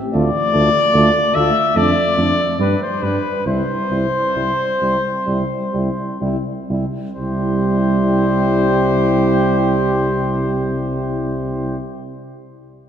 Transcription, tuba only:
0.14 D2
0.54 D2
0.94 D2
1.36 D2
1.76 F2
2.17 F2
2.59 G2
3.03 G2
3.46 C2
3.91 C2
4.36 C2
4.81 C2
5.28 C2
5.75 C2
6.22 C2
6.70 C2
7.19 C2

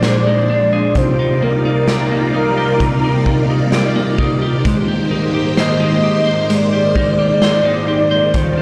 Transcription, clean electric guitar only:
Already playing: A#2 G#3 D4
0.04 G#4
0.27 G#3
0.50 D4
0.73 G#4
0.96 C3
1.19 D#4
1.42 A#3
1.65 D#4
1.88 G4
2.11 A#3
2.34 D#4
2.58 G4
2.81 C3
3.04 D#4
3.27 A#3
3.50 D#4
3.73 G4
3.96 A#3
4.19 D#4
4.42 G4
4.65 G#3
4.88 G4
5.11 D#4
5.34 G4
5.57 C5
5.80 D#4
6.03 G4
6.27 C5
6.50 G#3
6.73 G4
6.96 D#4
7.19 G4
7.42 C5
7.65 D#4
7.88 G4
8.11 C5
8.34 D#3
8.58 D4

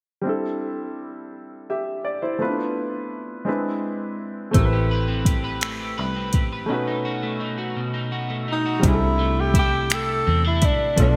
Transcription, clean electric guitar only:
4.55 A3
4.73 G4
4.91 B4
5.08 C4
5.27 G4
5.44 B4
5.62 A3
5.80 G4
5.98 B4
6.16 C4
6.35 G4
6.52 B4
6.70 B2
6.87 D#4
7.05 F#4
7.23 A3
7.40 D#4
7.58 F#4
7.76 B2
7.94 D#4
8.12 F#4
8.30 A3
8.48 D#4
8.66 F#4
8.83 C3
9.19 A3
9.55 E4
9.90 A3
10.27 C4
10.45 D4
10.62 E4
10.97 B2

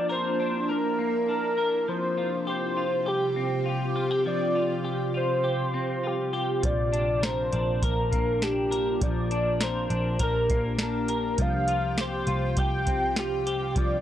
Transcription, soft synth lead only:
0.11 C5
0.71 A#4
1.30 A#4
1.89 C5
2.49 C5
3.08 G4
3.68 G4
4.27 D5
5.17 C5
6.07 G4
6.65 D5
7.25 C5
7.84 A#4
8.43 G4
9.02 D5
9.63 C5
10.23 A#4
10.82 A#4
11.41 F5
12.01 C5
12.59 G5
13.19 G4
13.78 D5

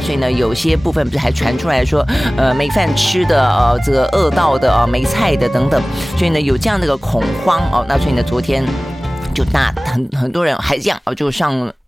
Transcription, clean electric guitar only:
Already playing: D3 A3 C4 F4
0.32 A3 C4 F4
1.41 D3 A3 C4 F4
2.14 A#2 G#3 D4 F4
2.87 A#2 G#3 D4 F4
3.23 G#3 D4 F4
4.32 A#2 G#3 D4 F4
5.04 A3 C#4 G4 C5
5.77 A3 C#4 G4 C5
6.12 C#4 G4 C5
7.22 A3 C#4 G4 C5
7.94 D3 C4 F4 A4
8.67 D3 C4 F4 A4
9.03 C4 F4 A4

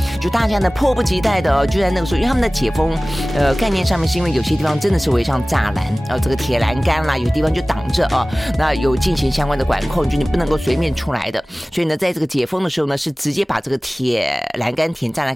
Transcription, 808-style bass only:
Already playing: C#2
0.30 E2
0.40 A1
0.61 A1
0.94 C#2
1.04 A1
1.26 E2
1.47 A1
1.68 A1
2.11 D1
2.33 D1
2.65 E1
2.75 D1
3.40 D1
3.73 F#2
3.83 C#2
4.04 C#2
4.47 G#2
4.90 C#2
5.11 C#2
5.54 C#2
5.76 G#2
6.08 D2
6.18 C#2
6.61 C#2
6.83 C#2
7.15 E2
7.26 A1
7.47 A1
7.80 C#2
7.90 A1
8.11 E2
8.33 A1
8.54 A1
8.97 D1
9.19 D1
9.51 E1
9.61 D1
10.04 D1
10.26 D1
10.58 F#2
10.68 C#2

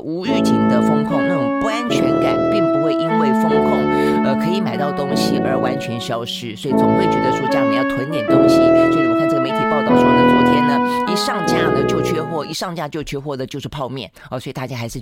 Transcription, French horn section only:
0.27 A3
1.09 C#4
1.70 D4
1.89 E4
3.10 A3
3.50 A3
4.70 F#3
6.69 A3
7.49 C#4
8.09 D4
8.28 E4
9.48 A3
9.88 B3
11.07 G#3

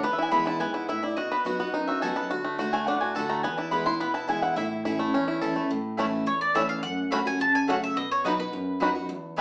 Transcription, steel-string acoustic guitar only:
0.03 E2
0.31 E3 G#3 B3 E4
0.60 G#2
0.89 A2
1.17 B2
1.45 F#3 B3 D#4 F#4
1.59 D#4 F#4
1.74 F#2
2.03 F#3 B3 D#4 F#4
2.31 D3
2.58 D3 A3 D4 F#4
2.88 A2
3.16 D3 A3 D4 F#4
3.44 E2
3.72 E3 G#3 B3 E4
3.85 B3 E4
4.01 B2
4.27 E3 G#3 B3 E4
4.56 A2
4.85 E3 A3 C#4 E4
5.00 C#4 E4
5.14 E2
5.41 E3 A3 C#4 E4
5.56 C#4 E4
5.70 A2
5.98 E3 A3 C#4 E4
6.26 E2
6.54 E3 A3 C#4 E4
6.84 F#2
7.11 F#3 A3 C#4 F#4
7.25 C#4 F#4
7.40 C#3
7.67 F#3 A3 C#4 F#4
7.97 B2
8.25 F#3 B3 D#4 F#4
8.38 D#4 F#4
8.53 F#2
8.80 F#3 B3 D#4 F#4
8.95 D#4 F#4
9.09 E2
9.36 E3 G#3

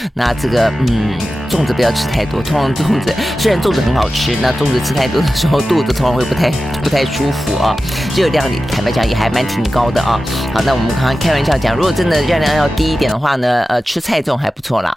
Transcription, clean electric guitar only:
0.25 D3
0.56 F#3
0.88 F#3
1.19 A3
1.51 F#3
1.83 D4
2.14 D3
2.45 F#3
2.77 F#3
3.08 A3
3.40 F#3
3.71 D4
4.02 D3
4.32 F#3
4.63 F#3
4.95 A3
5.27 D4
5.57 A3
5.90 D3
6.20 F#3
6.53 F#3
6.84 A3
7.15 D4
7.47 A3
7.79 C3
8.10 E3
8.42 E3
8.72 G3
9.04 D4
9.35 G3
9.66 C3
9.96 E3
10.27 E3
10.59 G3
10.90 D4
11.21 G3
11.51 G3
11.83 A3
12.15 G3
12.46 A3
12.78 D4
13.08 A3

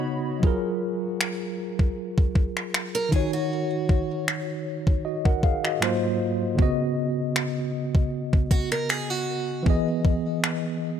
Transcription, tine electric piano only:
Already playing: C#3 B3 D#4 F#4
0.40 F#3 F4
0.44 G#4 A#4
3.09 D#3 D#4
3.13 F4 C#5
3.20 F#4
5.05 F#4 D#5
5.25 A#4 F#5
5.43 G#4 F5
5.64 F#4 D#5
5.80 G#2 F#3 A#3 F4 C5
6.55 C#3 B3
6.60 F#4 D#5
9.63 E3 B3
9.68 G#4 D#5

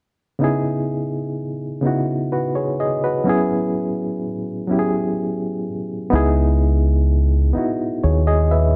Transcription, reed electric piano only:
0.39 C#3 B3 D#4 E4
0.44 G#4
1.81 C#3 B3 D#4
1.85 E4 F#4
2.32 F#4 B4
2.55 G#4 C#5
2.80 G#4 D#5
3.04 F#4 B4
3.24 F#3 B3 C#4 E4
3.29 G#4
4.68 F#3 B3 C#4 E4
4.72 G4
4.79 G#4
6.10 B3 D#4 E4
6.15 G#4
7.53 B3 D#4 E4
7.58 F#4
8.04 G#4 C#5
8.27 G#4 D#5
8.51 B4 E5

